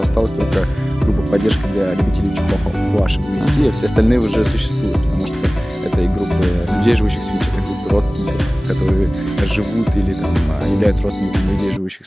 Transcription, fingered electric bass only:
\new Staff \with { instrumentName = "Fingered electric bass" } { \clef bass \time 4/4 \key g \major \tempo 4 = 122 c,16 c,16 r16 c,8 r16 c16 c,16 r16 d,16 r8 d,16 a,,16 r8 | e,16 e,16 r16 e,8 r16 g,,16 g,16 r16 d,16 r8. d,16 b,16 g,,16 | c,16 c,16 r16 c,8 r16 c16 c,16 r16 d,16 r8 d,16 a,,16 r8 | e,16 e,16 r16 e,8 r16 g,,16 g,16 r16 d,16 r8 g,16 g,,16 r8 |
c,16 c,16 r16 c,8 r16 c16 c,16 r16 d,16 r8 d,16 a,,16 r8 | e,16 e,16 r16 e,8 r16 g,,16 g,16 r4 r16 d,16 r16 b,16 | }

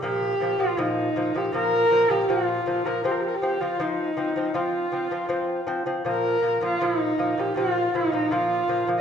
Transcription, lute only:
\new Staff \with { instrumentName = "Lute" } { \clef bass \time 4/4 \tempo 4 = 80 <bes, f>8 <bes, f>16 <bes, f>16 <bes, f>8 <bes, f>16 <bes, f>16 <bes, f>8 <bes, f>16 <bes, f>16 <bes, f>8 <bes, f>16 <bes, f>16 | <f c'>8 <f c'>16 <f c'>16 <f c'>8 <f c'>16 <f c'>16 <f c'>8 <f c'>16 <f c'>16 <f c'>8 <f c'>16 <f c'>16 | <bes, f>8 <bes, f>16 <bes, f>16 <bes, f>8 <bes, f>16 <bes, f>16 <bes, f>8 <bes, f>16 <bes, f>16 <bes, f>8 <bes, f>16 <bes, f>16 | }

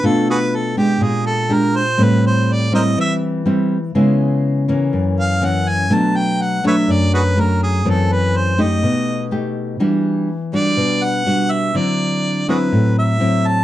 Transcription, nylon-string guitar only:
\new Staff \with { instrumentName = "Nylon-string guitar" } { \time 4/4 \key b \phrygian \tempo 4 = 123 << { <a d' f'>4. <aes d' g'>4. <aes d' g'>8 r8 | <g c' e'>4. <g c' e'>4. <g c' e'>8 r8 | <gis b e'>4. <e bes cis'>4. <e ais cis'>4 | <fis a d'>4. <fis a d'>4. <fis a d'>4 |
<e a c'>4. <a ees' g'>4. <a dis' g'>4 | <g d' fis'>4 r8 <g d' fis'>4. <g d' fis'>4 | <fis c' e'>4. <fis c' e'>4. <fis c' e'>4 | } \\ { b,2 bes,2 | a,2 e2 | cis2 fis,2 | b,2 fis,2 |
fis,2 b,2 | e2 b,2 | d2 a,2 | } >> }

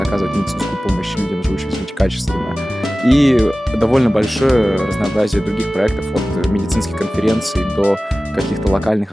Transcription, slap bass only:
\new Staff \with { instrumentName = "Slap bass" } { \clef bass \time 4/4 \key d \major \tempo 4 = 108 d,8. a,,8 r16 a,,8. r16 d,8. r16 b,,8 | e,8. g,8 r16 e,8 r8 d,8 d,8 ees,8 | d,8. a,,8 r16 a,,8. r16 d,8 b,,16 b,,16 fis,16 f,16 | e,8 r16 e,8 r16 d,8 r8 d,8 a,,8 ees,8 | }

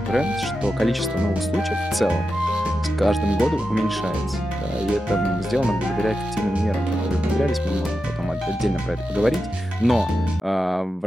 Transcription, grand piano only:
<<
  \new Staff \with { instrumentName = "Grand piano" } { \time 4/4 \key ees \major \tempo 4 = 162 <bes, bes bes'>4 <des des' f'>4 <c c' c''>8 <e e' g'>4 <ees ees' ees''>8~ | <ees ees' ees''>8 <ees ees' ees''>8 <aes aes' c''>8 <ees ees' ees''>4 <aes aes' c''>4 <ees ees' ees''>8 | <ees ees' ees''>4 <ges ges' bes'>4 <ees ees' ees''>8 <ges ges' aes'>4 <f f' f''>8~ | <f f' f''>8 <f f' f''>8 <aes aes' c''>8 <f f' f''>4 <aes aes' c''>4 <f f' f''>8 |
<f f' f''>4 <aes aes' bes'>4 <f f' f''>8 <aes aes' bes'>4 <g g' g''>8 | c''4 d''4 ees''8 g''4. | dis''4 f''4 fis''8 a''4. | }
  \new Staff \with { instrumentName = "Grand piano" } { \time 4/4 \key ees \major r1 | r1 | r1 | r1 |
r1 | r8 <f g d'>8 r2. | r8 <dis a des'>8 r2 <dis a des'>8 r8 | }
>>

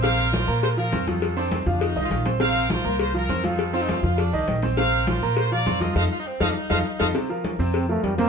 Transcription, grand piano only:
\new Staff \with { instrumentName = "Grand piano" } { \time 4/4 \key bes \major \tempo 4 = 203 <c c' c''>4 <f f' f''>8 <bes bes' bes''>4 <f f' f''>8 <c' c'' c'''>8 <f f' f''>8~ | <f f' f''>8 <c' c'' c'''>4 <f f' f''>4 <ees ees' ees''>4 <c' c'' c'''>8 | <c c' c''>4 <f f' f''>8 <bes bes' bes''>4 <f f' f''>8 <c' c'' c'''>8 <f f' f''>8~ | <f f' f''>8 <c' c'' c'''>4 <f f' f''>4 <ees ees' ees''>4 <c' c'' c'''>8 |
<c c' c''>4 <f f' f''>8 <bes bes' bes''>4 <f f' f''>8 <c' c'' c'''>8 <f f' f''>8 | <ees' f' a'>8 r4 <ees' f' a'>8 r8 <ees' f' a'>8 r8 <ees' f' a'>8 | <c c' c''>8 <f f' bes'>4 <c c' c''>4 <f f' bes'>4 <c c' c''>8 | }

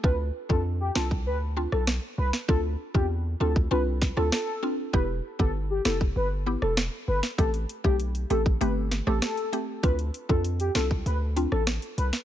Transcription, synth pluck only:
\new Staff \with { instrumentName = "Synth pluck" } { \time 4/4 \key d \dorian \tempo 4 = 98 <c' d' f'>16 r8 <c' d' f'>8. <c' d' f'>8 r8 <c' d' f'>16 r4 r16 | <c' d' f'>16 r8 <c' d' f'>8. <c' d' f'>8 <c' d' f'>8. <c' d' f'>8. <c' d' f'>8 | <b e' g'>16 r8 <b e' g'>8. <b e' g'>8 r8 <b e' g'>16 r4 r16 | <a c' g'>16 r8 <a c' g'>8. <a c' g'>8 <a c' g'>8. <a c' g'>8. <a c' g'>8 |
<c' d' f'>16 r8 <c' d' f'>8. <c' d' f'>8 r8 <c' d' f'>16 r4 r16 | }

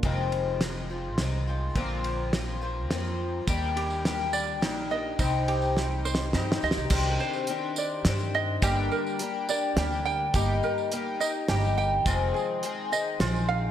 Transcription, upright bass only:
\new Staff \with { instrumentName = "Upright bass" } { \clef bass \time 3/4 \key ees \major \tempo 4 = 105 f,,2 c,4 | bes,,2 f,4 | ees,2 bes,,4 | c,2 g,8 d,16 c,16 |
c,8 r4. g,4 | g,,8 r4. d,4 | g,,8 r4. g,,4 | f,,8 r4. bes,,4 | }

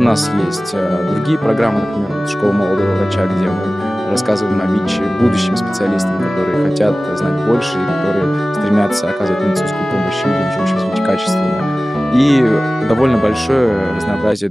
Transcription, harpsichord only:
<<
  \new Staff \with { instrumentName = "Harpsichord" } { \time 3/4 \key d \major \tempo 4 = 88 r16 a'16 fis'16 a'16 d'16 a'16 fis'16 a'16 r16 e'16 a16 e'16 | r16 fis'16 d'16 fis'16 a16 fis'16 d'16 fis'16 a'16 fis'16 d'16 fis'16 | r16 fis'16 d'16 fis'16 b16 fis'16 d'16 fis'16 r16 e'16 cis'16 e'16 | r16 fis'16 d'16 fis'16 b16 fis'16 d'16 fis'16 b'16 fis'16 d'16 fis'16 |
\key a \major r16 fis'16 d'16 fis'16 b16 fis'16 d'16 fis'16 r16 e'16 b16 e'16 | r16 a'16 e'16 a'16 cis'16 a'16 e'16 a'16 r16 fis'16 b16 fis'16 | r16 a'16 fis'16 a'16 r16 a'16 e'16 a'16 r16 b'16 gis'16 b'16 | }
  \new Staff \with { instrumentName = "Harpsichord" } { \clef bass \time 3/4 \key d \major d8 e8 fis8 d8 cis8 cis,8 | d8 b,8 g,8 fis,8 g,8 a,8 | b,8 fis,8 d,8 fis,8 ais,8 fis,8 | b,8 d8 cis8 d8 cis8 e8 |
\key a \major d8 gis8 r8 fis8 d8 b,8 | cis8 fis8 a8 fis8 d8 d,8 | dis4 e,4 e,4 | }
>>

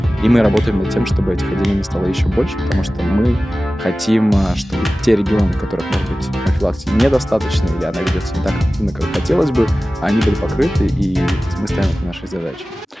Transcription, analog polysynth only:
\new Staff \with { instrumentName = "Analog polysynth" } { \time 4/4 \key d \minor \tempo 4 = 112 <cis' e' g' a'>16 <cis' e' g' a'>8 <cis' e' g' a'>8. <cis' e' g' a'>8. r16 <cis' e' g' a'>4. | r16 <c' d' f' a'>4 r16 <c' d' f' g'>8 <c' d' f' a'>8. r16 <c' d' f' a'>8. r16 | r8. <c' e' g' bes'>8. r16 <c' e' g' bes'>8. r16 <c' e' g' bes'>8. r16 <c' e' g' bes'>16 | r8. <c' d' f' a'>8. r16 <c' d' f' a'>8. r16 <c' d' f' g'>8. r16 <c' d' f' a'>16 |
r8. <cis' e' g' a'>8. r16 <cis' e' g' a'>8. r16 <cis' e' g' a'>8. r16 <cis' e' g' a'>16 | r8. <c' e' f' a'>8. r16 <c' e' f' a'>16 r2 | }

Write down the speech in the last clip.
и мы работаем над тем, чтобы этих отделений стало еще больше, потому что мы хотим, а, чтобы те регионы, которых, может быть, профилактики недостаточно, или она ведется не так активно, как хотелось бы, они были покрыты, и мы ставим это нашей задачей.